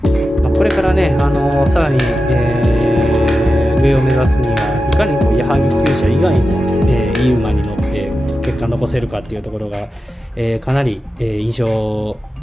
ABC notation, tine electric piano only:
X:1
M:4/4
L:1/16
Q:"Swing 16ths" 1/4=93
K:Dlyd
V:1 name="Tine electric piano"
[DEFAc]3 [DEFAc]12- [DEFAc] | [DEFAc]3 [DEFAc]12- [DEFAc] | [^A,EFGc]3 [A,EFGc]8- [A,EFGc]3 z2 | [B,CEGc]3 [B,CEGc]12- [B,CEGc] |]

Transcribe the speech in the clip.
まあ、これからね、あのー、さらに、えー、上を目指すには、いかにこう、矢作厩舎以外の、えー、いい馬に乗って結果残せるかっていうところが、えー、かなり、えー、印象